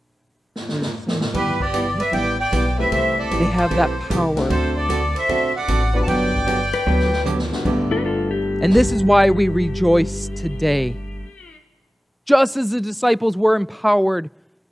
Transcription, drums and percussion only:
0.56 snare medium
0.69 snare medium
0.82 snare medium
1.08 snare medium
1.21 snare loud
1.34 kick soft
1.34 ride medium
1.60 kick soft
1.74 kick soft
1.74 hi-hat pedal medium
1.74 ride medium
2.00 ride soft
2.13 kick soft
2.13 ride soft
2.52 kick soft
2.52 hi-hat pedal medium
2.52 ride medium
2.92 kick soft
2.92 ride medium
3.31 kick soft
3.31 hi-hat pedal soft
3.31 ride medium
3.58 ride soft
3.71 kick soft
3.71 ride soft
4.10 kick soft
4.10 hi-hat pedal medium
4.10 ride medium
4.37 snare soft
4.37 ride soft
4.50 kick soft
4.50 ride medium
4.89 kick soft
4.89 hi-hat pedal medium
4.89 ride medium
5.16 ride soft
5.29 kick soft
5.29 ride soft
5.68 kick soft
5.68 hi-hat pedal soft
5.68 ride medium
6.08 kick soft
6.08 ride medium
6.34 kick medium
6.47 kick soft
6.47 hi-hat pedal soft
6.47 ride medium
6.73 ride soft
6.87 mid tom soft
7.00 snare soft
7.13 snare medium
7.26 hi-hat pedal medium
7.26 high tom medium
7.39 snare medium
7.53 snare medium
7.65 kick medium
7.65 crash soft
8.70 snare medium
8.76 kick medium

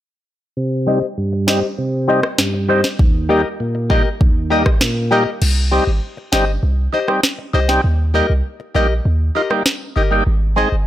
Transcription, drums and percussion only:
1.48 snare loud
2.23 cross-stick medium
2.38 snare loud
2.84 snare medium
2.99 kick loud
3.90 kick medium
4.21 kick medium
4.66 kick medium
4.66 cross-stick loud
4.81 snare loud
5.42 crash medium
6.33 snare loud
7.08 cross-stick medium
7.23 snare loud
7.69 snare medium
9.51 cross-stick medium
9.66 snare loud

